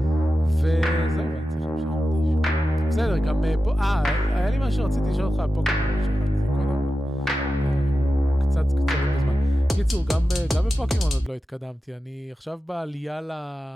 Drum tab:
HH |--------------------------------|--------------------------------|--------------------------------|--------------------------------|
CP |----------------x---------------|----------------x---------------|----------------x---------------|----------------x---------------|
BD |--------------------------------|--------------------------------|--------------------------------|--------------------------------|

HH |--------------------------------|--------------------------------|x---x---x---xx--x---x---x-x-x---|
CP |----------------x---------------|----------------x---------------|--------------------------------|
BD |--------------------------------|--------------------------------|o-------o-------o-------o-------|